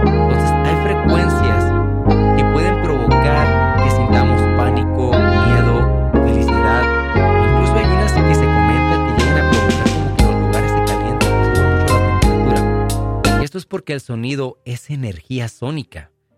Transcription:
0.02 1.01 D#2 medium
0.02 1.01 D#3 soft
0.02 0.83 G#3 medium
0.02 0.83 C#4 medium
0.02 1.02 C#4 soft
0.02 0.83 D#4 medium
0.02 0.84 F4 medium
0.02 1.02 F4 medium
0.02 0.10 G#4 medium
0.06 1.02 G#4 medium
0.06 0.76 G#4 medium
0.11 0.87 A#4 medium
0.76 1.10 G4 medium
1.04 1.36 D#2 medium
1.04 1.84 G#3 soft
1.04 2.03 G#3 medium
1.04 1.85 C#4 soft
1.04 2.04 C#4 medium
1.04 1.85 D#4 soft
1.04 1.86 F4 soft
1.04 1.82 F4 medium
1.04 1.86 G4 medium
1.09 1.80 F4 medium
1.39 1.72 F1 medium
1.72 2.04 G1 medium
2.05 3.04 G#1 medium
2.05 3.04 G#2 soft
2.05 2.86 G#3 medium
2.05 2.87 C4 medium
2.05 3.05 C4 medium
2.05 2.87 D#4 medium
2.05 3.05 D#4 medium
2.05 3.05 G#4 medium
2.05 2.87 A#4 medium
2.05 2.87 G5 medium
2.11 3.11 G#4 medium
3.07 3.39 C2 medium
3.07 4.06 C3 soft
3.07 3.88 A#3 soft
3.07 3.88 C4 soft
3.07 3.15 D#4 soft
3.07 4.07 E4 medium
3.07 3.88 G4 soft
3.07 4.07 G4 medium
3.07 3.77 A#4 medium
3.07 3.89 C5 medium
3.11 3.91 E4 soft
3.11 3.36 A#4 medium
3.37 3.73 F1 medium
3.37 3.43 C5 medium
3.45 3.78 A#4 medium
3.75 4.07 G1 medium
3.75 4.09 C5 medium
3.75 4.12 C5 medium
4.08 5.07 F1 medium
4.08 4.89 G#3 medium
4.08 4.89 D#4 medium
4.08 4.89 F4 medium
4.08 4.90 C5 medium
4.08 4.90 G5 medium
4.12 5.09 C4 soft
4.12 5.09 D#4 medium
4.12 4.79 G#4 medium
4.12 4.75 G#4 medium
5.10 5.43 F1 medium
5.10 5.17 G3 soft
5.10 6.10 G#3 medium
5.10 6.10 C4 medium
5.10 5.91 D#4 soft
5.10 5.91 F4 soft
5.10 5.85 F4 medium
5.10 5.92 G4 soft
5.10 5.92 D#5 medium
5.17 5.94 G#3 soft
5.45 5.77 A#1 medium
5.79 6.11 C2 medium
6.13 7.11 C#2 medium
6.13 7.11 C#3 medium
6.13 6.93 A#3 medium
6.13 6.93 C#4 medium
6.13 6.20 E4 medium
6.13 6.94 G#4 medium
6.13 6.94 C#5 medium
6.21 6.97 F4 medium
6.48 7.12 F4 medium
6.48 6.82 A#4 medium
6.48 7.12 A#4 medium
6.83 7.16 A#4 medium
7.14 7.46 F#1 medium
7.14 7.94 A#3 medium
7.14 8.13 C#4 medium
7.14 7.95 E4 soft
7.14 8.13 E4 medium
7.14 7.95 F#4 soft
7.14 7.85 G#4 medium
7.14 7.95 G#4 soft
7.14 7.80 G#4 medium
7.14 7.95 C#5 medium
7.49 7.80 C2 medium
7.83 8.14 C#2 medium
7.83 8.18 F#4 medium
7.83 8.17 F#4 medium
8.16 9.14 D#2 medium
8.16 9.14 D#3 medium
8.16 9.15 C4 medium
8.16 8.96 D#4 medium
8.16 9.15 D#4 medium
8.16 8.96 G#4 medium
8.16 9.19 G#4 medium
8.16 8.97 C5 medium
9.17 9.49 D#2 medium
9.17 10.16 D#3 soft
9.17 9.98 G3 soft
9.17 9.98 C#4 soft
9.17 9.98 D#4 soft
9.17 9.98 F4 soft
9.17 10.16 F4 medium
9.17 10.16 G4 medium
9.17 9.26 B4 soft
9.17 9.91 C5 medium
9.17 snare soft
9.26 10.02 C5 medium
9.51 9.83 F1 medium
9.51 snare medium
9.69 snare medium
9.86 10.17 G1 medium
9.86 snare medium
10.18 11.17 G#1 medium
10.18 11.17 G#2 soft
10.18 10.98 G#3 medium
10.18 10.99 C4 medium
10.18 10.99 D#4 medium
10.18 11.22 G#4 medium
10.18 11.00 A#4 medium
10.18 11.00 G5 medium
10.18 kick medium
10.18 closed hi-hat medium
10.22 11.18 C4 medium
10.22 11.18 D#4 medium
10.22 11.18 G#4 medium
10.53 closed hi-hat soft
10.87 cross-stick soft
10.87 closed hi-hat soft
11.20 11.52 G#1 medium
11.20 12.19 G#2 soft
11.20 12.00 G#3 soft
11.20 12.01 C4 soft
11.20 12.01 D#4 soft
11.20 12.20 D#4 medium
11.20 12.01 F#4 soft
11.20 12.20 F#4 medium
11.20 11.90 A#4 medium
11.20 12.02 C5 medium
11.20 cross-stick medium
11.20 closed hi-hat medium
11.55 11.86 F1 medium
11.55 closed hi-hat soft
11.88 12.20 F#1 medium
11.88 12.23 C5 medium
11.88 12.24 C5 medium
11.88 closed hi-hat medium
12.22 13.20 G#1 medium
12.22 13.20 G#2 soft
12.22 13.02 G#3 medium
12.22 13.02 C#4 medium
12.22 13.21 C#4 soft
12.22 13.03 D#4 medium
12.22 13.03 F4 medium
12.22 13.21 F4 medium
12.22 12.91 G#4 medium
12.22 12.87 G#4 medium
12.22 13.03 A#4 medium
12.22 kick medium
12.22 closed hi-hat medium
12.56 closed hi-hat soft
12.90 closed hi-hat medium
13.24 13.44 G#1 medium
13.24 13.44 G#3 medium
13.24 13.44 A#3 medium
13.24 13.44 C#4 soft
13.24 13.44 C#4 medium
13.24 13.44 D#4 soft
13.24 13.44 F4 soft
13.24 13.44 F4 medium
13.24 13.44 A#4 medium
13.24 cross-stick medium
13.24 closed hi-hat medium

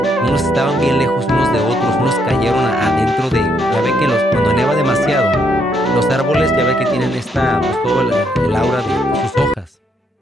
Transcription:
0.00 1.32 G3 medium
0.00 1.29 E4 soft
0.00 0.19 D5 medium
0.00 0.19 D5 loud
0.00 snare soft
0.17 0.31 C5 medium
0.17 0.30 C5 medium
0.27 0.55 E2 medium
0.27 0.42 B4 medium
0.27 0.43 B4 medium
0.27 kick medium
0.42 0.69 B4 medium
0.42 0.70 B4 medium
0.54 snare soft
0.67 0.80 A4 medium
0.67 snare soft
0.76 1.05 E2 medium
0.76 1.18 B4 medium
0.76 snare soft
1.27 1.57 D2 medium
1.27 2.31 F#3 medium
1.27 2.31 D4 medium
1.27 1.55 E4 medium
1.27 kick medium
1.54 1.70 D4 medium
1.54 1.71 D4 medium
1.54 snare soft
1.69 1.80 F#4 medium
1.69 1.82 F#4 medium
1.69 snare soft
1.78 2.06 A1 medium
1.78 2.03 G4 medium
1.78 2.07 G4 medium
1.78 snare soft
2.02 2.20 B4 loud
2.06 2.23 B4 medium
2.06 snare soft
2.18 2.28 A4 medium
2.18 2.32 A4 medium
2.29 2.58 C2 medium
2.29 3.11 G3 medium
2.29 3.11 E4 medium
2.29 2.43 G4 medium
2.29 2.44 G4 medium
2.29 kick medium
2.44 2.72 G4 medium
2.44 snare soft
2.50 2.75 G4 medium
2.56 snare soft
2.70 2.86 F#4 medium
2.70 2.85 F#4 medium
2.80 3.08 D#2 medium
2.80 3.21 G4 medium
2.80 snare soft
2.84 3.22 G4 loud
3.06 snare soft
3.19 snare soft
3.31 3.59 E2 medium
3.31 5.36 G3 medium
3.31 5.30 E4 soft
3.31 3.61 A4 medium
3.31 3.60 A4 medium
3.31 kick medium
3.57 3.72 G4 medium
3.57 3.76 G4 medium
3.57 snare soft
3.70 3.84 B4 medium
3.70 snare soft
3.75 3.87 B4 medium
3.81 4.09 B1 medium
3.81 4.10 C5 medium
3.81 snare soft
3.86 4.11 C5 loud
4.07 4.35 D5 medium
4.07 4.37 D5 loud
4.07 snare soft
4.31 4.59 E2 medium
4.31 4.59 B4 medium
4.31 4.60 B4 medium
4.31 kick medium
4.57 4.70 A4 medium
4.57 4.72 A4 medium
4.57 snare soft
4.71 4.85 C5 medium
4.71 4.86 C5 medium
4.84 5.11 C#2 medium
4.84 5.05 D5 medium
4.84 5.08 D5 medium
4.84 snare soft
5.03 5.10 F#5 soft
5.03 5.13 F#5 medium
5.08 5.36 E5 medium
5.08 5.38 E5 loud
5.08 snare soft
5.32 5.60 D2 medium
5.32 6.38 F#3 medium
5.32 6.34 D4 medium
5.32 5.61 G4 medium
5.32 5.62 G4 loud
5.32 kick medium
5.60 5.74 F#4 medium
5.60 5.78 F#4 medium
5.72 5.86 A4 medium
5.72 5.87 A4 medium
5.72 snare soft
5.83 6.11 B1 medium
5.83 6.10 B4 medium
5.83 snare soft
6.09 snare soft
6.22 6.33 D5 medium
6.26 6.35 D5 medium
6.33 6.63 E2 medium
6.33 7.17 G3 medium
6.33 7.15 E4 medium
6.33 7.06 E5 medium
6.33 7.07 E5 loud
6.33 kick medium
6.59 snare soft
6.84 7.13 B1 medium
6.84 snare soft
7.00 snare soft
7.11 snare soft
7.25 snare soft
7.34 7.62 E2 loud
7.34 7.63 G4 medium
7.34 7.62 G4 medium
7.34 kick medium
7.60 7.71 G3 medium
7.60 7.70 E4 medium
7.60 7.74 F#4 medium
7.60 7.77 F#4 medium
7.60 snare soft
7.72 7.85 A4 medium
7.72 7.86 A4 medium
7.85 8.13 B1 loud
7.85 8.09 B4 medium
7.85 8.10 B4 medium
7.85 snare soft
8.10 8.22 G3 medium
8.10 8.20 E4 medium
8.10 8.24 D5 medium
8.10 snare soft
8.25 8.39 C5 medium
8.25 8.36 C5 medium
8.35 8.63 E2 loud
8.35 8.47 B4 medium
8.35 8.50 B4 medium
8.35 kick medium
8.47 8.73 A4 medium
8.47 8.77 A4 medium
8.59 8.72 G3 medium
8.59 8.69 E4 medium
8.59 snare soft
8.72 8.81 G4 medium
8.72 8.86 G4 medium
8.77 snare soft
8.82 9.13 C#2 loud
8.82 8.93 G4 medium
8.87 8.98 G4 medium
8.87 snare soft
8.92 9.00 A4 medium
8.97 9.24 G4 medium
8.97 9.05 A4 medium
9.03 9.27 G4 medium
9.10 9.21 G3 medium
9.10 9.21 E4 medium
9.10 snare soft
9.34 9.54 D2 medium
9.34 9.54 B4 medium
9.34 9.54 B4 loud
9.34 kick medium

